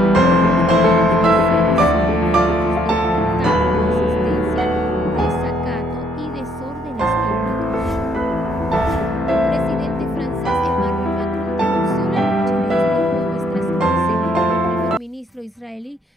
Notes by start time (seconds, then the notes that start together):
Already playing: G1 G2 E3 G3 B3 E4 G4 E5 G5
0.03 E3
0.15 F1 F2 C5 C6
0.30 E3
0.44 A3
0.57 E3
0.69 E4 C5 C6
0.84 A4
0.98 E4
1.12 A3
1.24 E3 E5 E6
1.39 A3
1.51 E3
1.67 C3
1.78 D2 D5 D6
1.94 F3
2.08 A3
2.22 F3
2.34 F4 D5 D6
2.50 A3
2.64 F3
2.77 F4
2.89 A3 A4 A5
3.04 F3
3.17 A2
3.32 F3
3.44 D#1 D#2 B4 B5
3.60 F#3
3.74 A3
3.88 B3
4.02 A3
4.16 F#3
4.30 D#3
4.46 A3
4.58 B3 F#4 F#5
4.75 A3
4.89 F#3
5.05 D#3
5.15 E2 E3 G#3 B3 G#5
5.19 E1 G#4
6.99 A1 C5 A5 C6
7.17 E3
7.31 A3
7.45 C4
7.59 E4
7.74 A4
7.88 E4
8.02 C4
8.15 A3 B4 B5
8.31 E3
8.45 E2
8.60 E3
8.72 C2 A4 E5 A5
8.87 E3
9.01 A3
9.16 C4
9.28 A3 E4 C5 E5
9.44 E3
9.58 C3
9.71 A3
9.87 C4
10.01 A3
10.16 E3
10.32 C3
10.45 E2 B4 G5 B5
10.63 E3
10.78 G3
10.92 B3
11.06 E4
11.20 G4
11.33 E4
11.47 B3
11.59 G3 A4 A5
11.76 E3
11.90 B2
12.03 E3
12.16 G2 G4 E5 G5
12.32 G3
12.45 B3
12.59 G3
12.70 E3 E4 B4 E5
12.85 G3
12.99 E3
13.12 G3
13.26 E3
13.41 B3
13.55 G3
13.68 E3
13.81 F2 C5 A5 C6
13.97 F3
14.09 A3
14.23 E4
14.35 F4 C5 A5 C6
14.50 A4
14.65 F4
14.79 E4
14.91 A3 E5 C6 E6